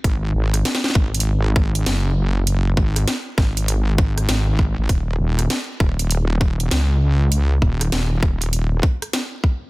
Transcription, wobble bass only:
X:1
M:4/4
L:1/16
Q:"Swing 16ths" 1/4=99
K:Gb
V:1 name="Wobble bass" clef=bass
A,,,2 A,,,2 z2 A,,,6 G,,,4- | G,,,2 A,,,2 z2 A,,,6 A,,,3 A,,, | E,,,2 E,,,2 z2 E,,,6 D,,4- | D,,2 E,,,2 E,,,6 z6 |]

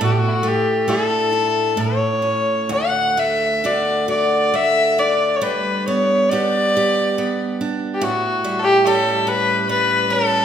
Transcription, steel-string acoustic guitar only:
X:1
M:3/4
L:1/8
Q:1/4=68
K:Amix
V:1 name="Steel-string acoustic guitar"
A,, A, [A,DE] E A,, C | D,, A, [A,DF] F A, D | G, B, [B,DG] G B, D | A,, G, [G,CG] G G, C |]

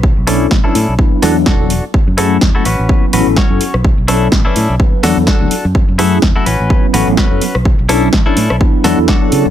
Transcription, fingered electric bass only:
X:1
M:4/4
L:1/16
Q:"Swing 16ths" 1/4=126
K:Bdor
V:1 name="Fingered electric bass" clef=bass
B,,, B,,,3 z2 A,, B,,, z2 E,,2 E,,,3 z | z F,,3 E,, z A,,, A,,, z2 A,,, A,,, z F,, z B,,,- | B,,, B,,,3 A,,, z A,, B,,, z2 E,, E,, z D,, z F,,- | F,, F,,3 E,, z A,,, A,,, z2 A,,, A,,, z F,, z B,,,- |
B,,, B,,,3 A,,, z A,, B,,, z2 E,, E,, z2 C, E,,, |]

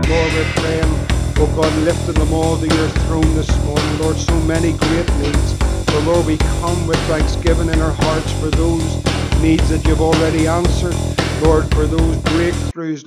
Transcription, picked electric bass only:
X:1
M:4/4
L:1/8
Q:1/4=113
K:F#mix
V:1 name="Picked electric bass" clef=bass
E,,, E,,, E,,, E,,, E,,, E,,, E,,, E,,, | E,,, E,,, E,,, E,,, E,,, E,,, E,,, E,,, | F,,, F,,, F,,, F,,, F,,, F,,, F,,, F,,, | F,,, F,,, F,,, F,,, F,,, F,,, F,,, F,,, |
E,,, E,,, E,,, E,,, E,,, E,,, E,,, E,,, | E,,, E,,, E,,, E,,, E,,, E,,, E,,, E,,, |]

